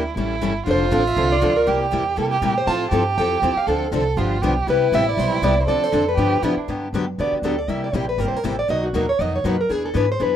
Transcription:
Already playing: upright bass D2, violin E4
0.16 upright bass A1, steel-string acoustic guitar E3 G3 C#4 E4 A4, violin E4
0.42 upright bass G1, steel-string acoustic guitar E3 G3 C#4 E4 A4
0.66 upright bass F1, steel-string acoustic guitar D3 F3 C4 D4 A4, violin F4
0.71 steel-string acoustic guitar C5
0.92 upright bass A1, steel-string acoustic guitar D3 F3 C4 D4 A4 F5
1.07 steel-string acoustic guitar E5
1.16 upright bass C2, steel-string acoustic guitar D3 F3 C4 D4 A4
1.32 steel-string acoustic guitar D5
1.42 upright bass D2, steel-string acoustic guitar D3 F3 C4 D4 A4
1.56 steel-string acoustic guitar A#4
1.66 upright bass C2, steel-string acoustic guitar C3 G3 A#3 E4 G4, violin G4
1.91 upright bass E2, steel-string acoustic guitar C3 G3 A#3 E4 G4
2.16 steel-string acoustic guitar C3 G3 A#3 E4 G4, upright bass C3, violin A4
2.31 violin G4
2.42 upright bass A#2, steel-string acoustic guitar C3 G3 A#3 E4 G4
2.58 steel-string acoustic guitar C5
2.67 upright bass A2, steel-string acoustic guitar F3 C4 E4 A4 A5, violin F4
2.91 upright bass G2, steel-string acoustic guitar F3 C4 E4 A4, violin G4
3.18 upright bass F2, steel-string acoustic guitar F3 C4 E4 A4 G5
3.42 upright bass E2, steel-string acoustic guitar F3 C4 E4 A4
3.56 steel-string acoustic guitar F5, muted upright bass stroke
3.67 upright bass D2, steel-string acoustic guitar D3 F3 C4 D4 A4, violin A4
3.91 upright bass C2, steel-string acoustic guitar D3 F3 C4 D4 A4, violin A4
4.17 upright bass G1, steel-string acoustic guitar D3 F3 B3 D4 G4, violin F4
4.42 upright bass B1, steel-string acoustic guitar D3 F3 B3 D4 G4, violin G4
4.67 upright bass C2, steel-string acoustic guitar C3 G3 B3 E4 G4 B4, violin E4
4.92 upright bass A1, steel-string acoustic guitar C3 G3 B3 E4 G4 E5
5.09 steel-string acoustic guitar D5
5.17 upright bass B1, steel-string acoustic guitar C3 G3 B3 E4 G4 C5
5.42 upright bass C2, steel-string acoustic guitar C3 G3 B3 E4 G4 D5
5.61 steel-string acoustic guitar C5
5.67 upright bass D2, steel-string acoustic guitar D3 F3 C4 D4 A4 D5, violin A4
5.84 steel-string acoustic guitar C5
5.92 upright bass F2, steel-string acoustic guitar D3 F3 C4 D4 A4
6.09 steel-string acoustic guitar B4
6.17 upright bass G2, steel-string acoustic guitar D3 F3 B3 D4 G4, violin G4
6.42 upright bass A2, steel-string acoustic guitar D3 F3 B3 D4 G4, violin E4
6.56 violin D4, muted upright bass stroke
6.68 upright bass G2, steel-string acoustic guitar D3 F#3 B3 D4 G4
6.93 upright bass F#2, steel-string acoustic guitar D3 F#3 B3 D4 G4
7.18 upright bass E2, steel-string acoustic guitar D3 F#3 B3 D4 G4 D5
7.32 steel-string acoustic guitar F#4, muted upright bass stroke
7.42 upright bass D2, steel-string acoustic guitar D3 F#3 B3 D4 G4 A4
7.59 steel-string acoustic guitar D5
7.68 upright bass C2, steel-string acoustic guitar C3 G3 A#3 E4 G4 E5
7.84 steel-string acoustic guitar D5
7.93 upright bass A#1, steel-string acoustic guitar C3 G3 A#3 E4 G4 C5
8.09 steel-string acoustic guitar B4
8.18 upright bass G1, steel-string acoustic guitar C3 G3 A#3 E4 G4 A#4
8.28 steel-string acoustic guitar C5
8.33 steel-string acoustic guitar A#4, muted upright bass stroke
8.44 upright bass A1, steel-string acoustic guitar C3 G3 A#3 E4 G4 A4
8.59 steel-string acoustic guitar D5
8.68 upright bass B1, steel-string acoustic guitar B2 D#3 F#3 A#3 B3 D#4 F#4 A#4 D#5
8.84 steel-string acoustic guitar F#4
8.93 upright bass D#2, steel-string acoustic guitar B2 D#3 F#3 A#3 B3 D#4 F#4 A#4
9.09 steel-string acoustic guitar C#5
9.19 upright bass F2, steel-string acoustic guitar B2 D#3 F#3 A#3 B3 D#4 F#4 A#4 D#5
9.36 steel-string acoustic guitar C#5
9.44 upright bass F#2, steel-string acoustic guitar B2 D#3 F#3 A#3 B3 D#4 F#4 A#4 B4
9.61 steel-string acoustic guitar A#4
9.69 upright bass E2, steel-string acoustic guitar E3 B3 D4 G#4 B4
9.85 steel-string acoustic guitar A4
9.95 upright bass G#2, steel-string acoustic guitar E3 B3 D4 G#4 B4
10.12 steel-string acoustic guitar C5
10.20 upright bass F#2, steel-string acoustic guitar E3 B3 D4 G#4 B4

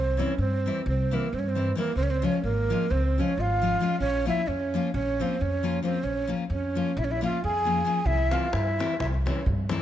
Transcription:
Already playing: upright bass C2, clarinet C4, ney C5
0.17 nylon-string guitar E3 G3 C4 E4, ney C#5
0.22 clarinet C#4
0.38 upright bass G2, clarinet C4, ney C5
0.66 nylon-string guitar E3 G3 C4 E4
0.86 upright bass C2, clarinet C4, ney C5
1.11 nylon-string guitar E3 G3 C4 E4, clarinet A#3, ney A#4
1.33 upright bass G2, clarinet C4, ney C5
1.39 clarinet C#4, ney C#5
1.48 clarinet C4, ney C5
1.55 nylon-string guitar E3 G3 C4 E4
1.75 nylon-string guitar E3 G3 C4 E4, clarinet A#3, ney A#4
1.96 upright bass C#2, clarinet C4, ney C5
2.02 clarinet C#4, ney C#5
2.10 clarinet C4, ney C5
2.22 nylon-string guitar F3 G#3 C#4 F4, clarinet C#4, ney C#5
2.43 upright bass G#1, clarinet A#3, ney A#4
2.70 nylon-string guitar F3 G#3 C#4 F4
2.91 upright bass C#2, clarinet C4, ney C5
3.18 nylon-string guitar F3 G#3 C#4 F4, clarinet C#4, ney C#5
3.38 upright bass G#1, clarinet F4, ney F5
3.62 nylon-string guitar F3 G#3 C#4 F4
3.81 nylon-string guitar F3 G#3 C#4 F4
4.00 upright bass A#1, clarinet C#4, ney C#5
4.25 nylon-string guitar F3 A#3 C#4 F4, clarinet E4, ney E5
4.47 upright bass F2, clarinet C#4, ney C#5
4.74 nylon-string guitar F3 A#3 C#4 F4
4.94 upright bass A#1, clarinet C#4, ney C#5
5.20 nylon-string guitar F3 A#3 C#4 F4, clarinet C4, ney C5
5.41 upright bass F2, clarinet C#4, ney C#5
5.63 nylon-string guitar F3 A#3 C#4 F4
5.83 nylon-string guitar F3 A#3 C#4 F4, clarinet C4, ney C5
6.03 upright bass A#1, clarinet C#4, ney C#5
6.27 nylon-string guitar F3 A#3 C#4 F4
6.50 upright bass F2, clarinet C#4, ney C#5
6.75 nylon-string guitar F3 A#3 C#4 F4
6.97 upright bass A#1, clarinet E4, ney E5
7.02 clarinet C#4, ney C#5
7.11 clarinet E4, ney E5
7.21 nylon-string guitar F3 A#3 C#4 F4, ney F5
7.27 clarinet F4
7.44 upright bass F2, clarinet G#4, ney G#5
7.65 nylon-string guitar F3 A#3 C#4 F4
7.85 nylon-string guitar F3 A#3 C#4 F4
8.05 upright bass C2, clarinet E4, ney E5, davul low
8.19 davul high
8.31 nylon-string guitar E3 G3 C4 E4, clarinet F4, ney F5, davul high
8.43 davul high
8.53 upright bass G2, clarinet E4, ney E5, davul high
8.67 davul high
8.79 nylon-string guitar E3 G3 C4 E4, davul high
8.98 upright bass C2, clarinet E4, ney E5, davul high, davul low
9.14 davul high
9.26 nylon-string guitar E3 G3 C4 E4, clarinet C#4, ney C#5, davul high
9.46 upright bass G2, davul low
9.69 nylon-string guitar E3 G3 C4 E4, davul high

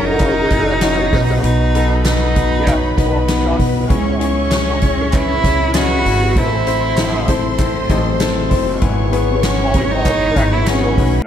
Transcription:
Already playing: upright bass F#1, upright piano C#3 C#4 E4 F#4 G#4 A#4, tonewheel organ E3 F#3 C#4 A#4, violin section A#4 A#5
0.04 cello D#4
0.19 upright piano C#4 E4 F#4 A#4, kick, clap, closed hi-hat
0.50 upright bass F#1, upright piano C#4 E4 F#4 G#4, kick, snare, closed hi-hat
0.81 upright piano C#4 E4 F#4 C#5, snare, clap, closed hi-hat
1.12 upright bass B1, upright piano B2 F#3 B3 D#4 F#4 B4, tonewheel organ B3 D#4, violin section B4 B5, kick, open hi-hat
1.43 upright bass B1, cello D#4, closed hi-hat
1.75 upright piano B3 D#4 F#4 A4, closed hi-hat
2.05 upright piano B3 D#4 F#4 A4, cello D#4, snare, clap, closed hi-hat
2.36 upright piano B3 D#4 F#4 B4, kick, closed hi-hat
2.67 upright piano B3 D#4 F#4 C#5, kick, clap, closed hi-hat
2.97 upright bass B1, upright piano B3 D#4 F#4 B4, kick, snare, closed hi-hat
3.28 upright piano B3 D#4 F#4 B4, snare, clap, closed hi-hat
3.59 upright bass B1, upright piano B3 D#4 F#4 B4, kick, open hi-hat
3.89 upright bass C#2, upright piano C#3 G#3 C#4 E4 G#4 C#5, tonewheel organ C#3 C#4 E4 G#4, violin section C#5 C#6, kick, closed hi-hat
3.93 cello C#4
4.20 upright piano C#4 E4 G#4 C#5, closed hi-hat
4.24 cello C#4
4.50 upright piano C#4 E4 G#4 C#5, snare, clap, closed hi-hat
4.82 upright piano C#4 E4 G#4 C#5, kick, closed hi-hat
5.12 upright piano C#4 E4 G#4 B4, cello E4, kick, clap, closed hi-hat
5.44 upright bass C#2, upright piano C#4 E4 G#4 C#5, violin section B4 B5, kick, snare, closed hi-hat
5.74 upright piano C#4 E4 G#4 D#5, cello F#4, snare, clap, closed hi-hat
6.05 upright bass G#1, upright piano C#4 E4 G#4 C#5, open hi-hat
6.36 upright bass A1, upright piano A2 E3 C4 E4 A4 C5, tonewheel organ E3 A3 C4, cello E4, violin section C5 C6, kick, closed hi-hat
6.67 upright piano C4 E4 A4 C5, closed hi-hat
6.97 upright piano C4 E4 A4 C5, snare, clap, closed hi-hat
7.28 upright piano C4 E4 A4 C5, kick, closed hi-hat
7.58 upright piano C4 E4 A4 C5, kick, clap, closed hi-hat
7.89 upright bass A1, upright piano C4 E4 A4 D#5, kick, snare, closed hi-hat
8.20 upright piano C4 E4 A4 C5, snare, clap, closed hi-hat
8.50 upright bass F#1, upright piano C4 E4 A4 C5, kick, open hi-hat
8.82 upright bass G#1, upright piano G#2 G#3 B3 E4 G#4 B4, tonewheel organ G#3 B3, violin section C#5 C#6, kick, closed hi-hat
9.12 upright piano B3 E4 G#4 B4, closed hi-hat
9.43 upright piano B3 E4 G#4 B4, cello C#4, snare, clap, closed hi-hat
9.74 upright piano B3 E4 G#4 B4, kick, closed hi-hat
9.91 cello D#4
10.05 upright piano B3 E4 G#4 C#5, kick, clap, closed hi-hat
10.36 upright bass G#1, upright piano B3 E4 G#4 B4, kick, snare, closed hi-hat
10.52 cello E4
10.67 upright piano B3 E4 G#4 C#5, cello C#4, snare, clap, closed hi-hat
10.97 upright bass B1, upright piano B2 F#3 C#4 D#4 F#4 B4, tonewheel organ D#3 B3 C#4, violin section B4 B5, kick, open hi-hat

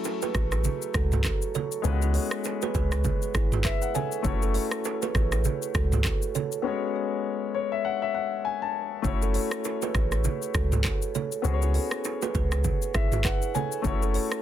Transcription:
Already playing: grand piano F#3 A3 C#4 E4 A4
0.04 high bongo, shaker
0.22 kalimba G#4 B4, low bongo, shaker
0.35 sub bass A1, kalimba G#4 B4, kick, cross-stick, low bongo, shaker
0.52 cross-stick, high bongo, shaker
0.64 low conga, shaker
0.82 shaker
0.94 sub bass C#2, kalimba F#4 A4, kick, cross-stick, shaker
1.12 mid tom, low bongo, shaker
1.24 kick, cross-stick, clap, high bongo, shaker
1.42 shaker
1.55 kalimba A4 C#5, low conga, shaker
1.72 shaker
1.82 sub bass C#2, grand piano G#3 B3 C#4 F4, low conga, shaker
1.87 grand piano B4
1.92 grand piano F#4
2.02 kalimba E4 G#4, shaker
2.14 kalimba A4 C#5, open hi-hat
2.31 cross-stick, shaker
2.44 high bongo, shaker
2.62 kalimba G#4 B4, low bongo, shaker
2.75 sub bass C#2, kalimba G#4 B4, kick, low bongo, shaker
2.92 cross-stick, high bongo, shaker
3.04 kick, low conga, shaker
3.22 shaker
3.35 sub bass G#1, kalimba E4 G#4, kick, cross-stick, shaker
3.52 mid tom, low bongo, shaker
3.64 kalimba G#4 B4, grand piano E5, kick, cross-stick, clap, high bongo, shaker
3.82 grand piano F#5, shaker
3.95 kalimba A4 C#5, grand piano G#5, low conga, shaker
4.12 shaker
4.22 sub bass F#1, grand piano A3 C#4 E4 F#4, kick, low conga, shaker
4.27 grand piano C#5
4.42 kalimba F#4 A4, shaker
4.54 kalimba A4 C#5, open hi-hat
4.71 cross-stick, shaker
4.85 high bongo, shaker
5.02 kalimba G#4 B4, low bongo, shaker
5.15 sub bass A1, kalimba G#4 B4, kick, cross-stick, low bongo, shaker
5.32 cross-stick, high bongo, shaker
5.45 low conga, shaker
5.62 shaker
5.75 sub bass C#2, kalimba F#4 A4, kick, cross-stick, shaker
5.92 mid tom, low bongo, shaker
6.05 kick, cross-stick, clap, high bongo, shaker
6.22 shaker
6.35 kalimba A4 C#5, low conga, shaker
6.52 shaker
6.62 grand piano G#3 B3 C#4 F#4
6.67 grand piano C#5
7.55 grand piano C#5
7.72 grand piano E5
7.85 grand piano F#5
8.02 grand piano E5
8.14 grand piano F#5
8.45 grand piano G#5
8.62 grand piano A5
9.02 sub bass F#1, grand piano A3 C#4 E4 F#4, kick, low conga, shaker
9.07 grand piano C#5
9.22 kalimba F#4 A4, shaker
9.34 kalimba A4 C#5, open hi-hat
9.51 cross-stick, shaker
9.64 high bongo, shaker
9.82 kalimba G#4 B4, low bongo, shaker
9.95 sub bass A1, kalimba G#4 B4, kick, cross-stick, low bongo, shaker
10.12 cross-stick, high bongo, shaker
10.24 low conga, shaker
10.42 shaker
10.54 sub bass C#2, kalimba F#4 A4, kick, cross-stick, shaker
10.72 mid tom, low bongo, shaker
10.84 kick, cross-stick, clap, high bongo, shaker
11.02 shaker
11.15 kalimba A4 C#5, low conga, shaker
11.32 shaker
11.42 sub bass C#2, grand piano B3 C#4 F#4 G#4, low conga, shaker
11.47 grand piano C5
11.54 grand piano C#5
11.62 kalimba E4 G#4, shaker
11.74 kalimba A4 C#5, open hi-hat
11.91 cross-stick, shaker
12.04 high bongo, shaker
12.22 kalimba G#4 B4, low bongo, shaker
12.35 sub bass C#2, kalimba G#4 B4, kick, low bongo, shaker
12.52 cross-stick, high bongo, shaker
12.64 kick, low conga, shaker
12.82 shaker
12.94 sub bass G#1, kalimba E4 G#4, grand piano E5, kick, cross-stick, shaker
13.12 mid tom, low bongo, shaker
13.24 kalimba G#4 B4, grand piano F#5, kick, cross-stick, clap, high bongo, shaker
13.42 shaker
13.55 kalimba A4 C#5, grand piano G#5, low conga, shaker
13.72 shaker
13.82 sub bass F#1, grand piano A3 C#4 E4 F#4, kick, low conga, shaker
13.87 grand piano C#5
14.02 kalimba F#4 A4, shaker
14.14 kalimba A4 C#5, open hi-hat
14.32 cross-stick, shaker

